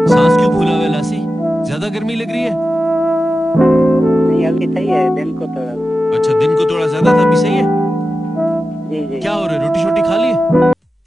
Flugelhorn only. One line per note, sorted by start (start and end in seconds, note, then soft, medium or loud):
0.10 0.49 B4 loud
0.54 0.92 G4 medium
1.41 1.64 E4 medium
2.28 3.53 E4 medium
3.58 3.96 C5 medium
4.01 4.40 A4 medium
4.89 5.12 F#4 medium
5.75 7.01 A4 medium
7.06 7.44 B4 loud
7.50 7.88 G4 medium
8.37 8.60 E4 medium
9.23 10.49 E4 medium
10.53 10.73 B4 loud